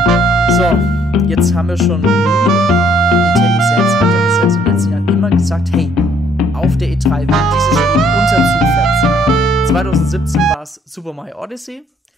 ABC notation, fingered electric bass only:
X:1
M:4/4
L:1/8
Q:"Swing" 1/4=91
K:Bbmix
V:1 name="Fingered electric bass" clef=bass
B,,,2 D,,2 F,,2 A,,2 | F,,2 B,,2 A,,2 G,,2 | F,,2 D,,2 C,,2 G,,,2 | =A,,,2 B,,,2 C,,2 D,,2 |]